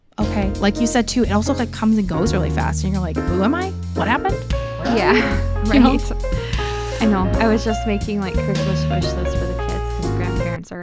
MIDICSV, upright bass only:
0, 0, Header, 1, 3, 480
1, 0, Start_track
1, 0, Key_signature, -5, "minor"
1, 0, Tempo, 340522
1, 296, Time_signature, 3, 2, 24, 8
1, 6535, Tempo, 337079
1, 14975, End_track
2, 0, Start_track
2, 0, Title_t, "Upright bass"
2, 0, Program_c, 0, 32
2, 296, Note_on_c, 0, 29, 72
2, 1684, Note_off_c, 0, 29, 0
2, 1750, Note_on_c, 0, 29, 75
2, 2811, Note_off_c, 0, 29, 0
2, 2883, Note_on_c, 0, 34, 52
2, 3023, Note_off_c, 0, 34, 0
2, 3036, Note_on_c, 0, 37, 61
2, 3179, Note_off_c, 0, 37, 0
2, 3189, Note_on_c, 0, 39, 73
2, 4569, Note_off_c, 0, 39, 0
2, 4610, Note_on_c, 0, 41, 76
2, 5815, Note_off_c, 0, 41, 0
2, 6048, Note_on_c, 0, 34, 83
2, 7437, Note_off_c, 0, 34, 0
2, 7504, Note_on_c, 0, 29, 80
2, 8887, Note_off_c, 0, 29, 0
2, 8934, Note_on_c, 0, 34, 89
2, 10140, Note_off_c, 0, 34, 0
2, 10191, Note_on_c, 0, 32, 63
2, 10364, Note_off_c, 0, 32, 0
2, 10380, Note_on_c, 0, 34, 83
2, 11284, Note_off_c, 0, 34, 0
2, 11343, Note_on_c, 0, 40, 77
2, 11789, Note_off_c, 0, 40, 0
2, 11813, Note_on_c, 0, 39, 87
2, 12720, Note_off_c, 0, 39, 0
2, 12771, Note_on_c, 0, 37, 79
2, 13221, Note_off_c, 0, 37, 0
2, 13249, Note_on_c, 0, 34, 81
2, 14157, Note_off_c, 0, 34, 0
2, 14209, Note_on_c, 0, 32, 72
2, 14659, Note_off_c, 0, 32, 0
2, 14685, Note_on_c, 0, 34, 89
2, 14975, Note_off_c, 0, 34, 0
2, 14975, End_track
3, 0, Start_track
3, 0, Title_t, "Muted upright bass strokes"
3, 5882, Note_on_c, 9, 29, 31
3, 6023, Note_off_c, 9, 29, 0
3, 14975, End_track
0, 0, End_of_file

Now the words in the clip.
okay. Like you said too, it also like comes and goes really fast, and you're like, who am I? What happened? Where? Yeah, right. Know? I know. I was just making like Christmas wish lists for the kids because the grandparents are